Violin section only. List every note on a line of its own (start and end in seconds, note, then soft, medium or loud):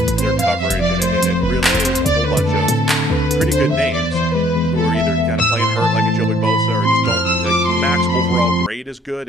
0.00 0.16 B4 medium
0.18 0.37 C5 medium
0.40 0.58 F5 loud
0.60 0.78 E5 medium
0.81 0.99 D5 medium
1.02 1.41 C5 medium
1.43 1.62 B4 medium
1.64 2.03 C5 medium
2.06 2.24 D5 loud
2.27 2.45 B4 medium
2.47 2.87 A4 medium
3.10 3.49 B4 medium
3.52 3.70 C5 medium
3.72 3.91 E5 medium
3.93 4.12 D5 medium
4.14 4.32 C5 medium
4.34 4.74 B4 medium
4.77 4.95 A4 medium
4.97 5.15 E5 medium
5.39 5.58 E6 loud
5.60 5.78 C6 medium
5.81 6.20 A5 medium
6.44 6.83 B5 medium
6.85 7.03 C6 medium
7.06 7.24 F6 loud
7.27 7.45 E6 medium
7.47 7.66 D6 loud
7.68 8.07 C6 medium
8.10 8.28 B5 medium
8.31 8.66 C6 medium